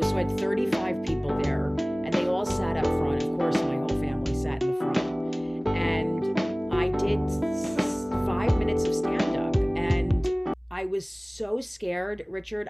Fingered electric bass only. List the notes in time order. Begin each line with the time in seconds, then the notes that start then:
0.02 G1
1.08 G1
1.43 D2
2.49 F#1
2.84 E1
3.90 G1
4.25 B1
5.66 G1
6.72 G1
7.07 D2
8.14 F#1
8.49 E1
9.55 G1
9.90 B1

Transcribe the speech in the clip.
So I had 35 people there, and they all sat up front. Of course, my whole family sat in the front, and I did s- five minutes of stand up, and I was so scared, Richard.